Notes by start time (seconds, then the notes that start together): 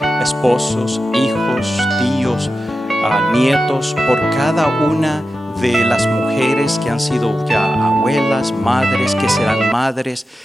Already playing: D3 A3 D4
0.03 F#4 F#5
0.47 A3 F#4
0.69 A2
0.92 C#4
1.14 C#5
1.35 E3 E4 B4
1.57 G2 D5
1.79 B3 F#5
1.91 D4
2.24 D3 G4
2.46 A2
2.69 C#4
2.90 C#5
3.11 E3 E4 B4
3.34 D3 D5
3.53 F#4 F#5
3.98 A3 F#4 E5
4.21 A2 E3 A3 C#4 E4
4.45 C#4
4.64 B2 A4
4.88 A2
5.10 G2
5.34 D4
5.55 F#2
5.74 G2 E5
5.99 A2
6.22 C#4
6.42 A4
6.66 E3 E4
6.88 D3
7.10 F#4
7.50 A3 A5
7.55 F#4
7.75 A2
7.96 C#4
8.17 C#5
8.41 E3 E4
8.62 G2
8.82 D4 E5
8.95 C#5
9.06 D5
9.18 G4
9.27 D3 G4 B4
9.37 D5
9.50 A2 C#5
9.61 E5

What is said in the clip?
esposos, hijos, tíos, nietos, por cada una de las mujeres que han sido ya abuelas, madres, que serán madres,